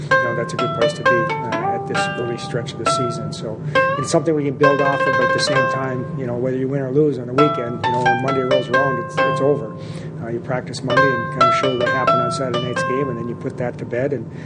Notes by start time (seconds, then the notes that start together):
Already playing: C3
0.11 C5
0.59 E5
0.81 D5
1.05 C5
1.29 A4
1.52 G4
1.95 G3 G4
2.86 E5
3.75 C5
4.00 D5
4.63 C5
4.70 C5
4.79 C5
4.85 C5
4.92 C5
5.00 C5
5.06 C5
5.13 C5
5.21 C5
5.29 C5
5.38 C5
5.47 D5
5.52 C3 C5
7.38 E3 E5
7.84 A5
8.05 G5
8.28 E5
8.51 D5
8.73 C5
9.17 C3 C5
10.90 D5
10.97 C5
11.41 E5
11.63 D5
11.80 D5
11.86 C5
12.07 E5
12.54 D5
12.76 C5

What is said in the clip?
you know that's a good place to be uh, at this early stretch of the season. So it's something we can build off of, but at the same time, you know whether you win or lose on the weekend, you know when Monday rolls around, it's it's over. Uh, you practice Monday and kind of show what happened on Saturday night's game, and then you put that to bed, and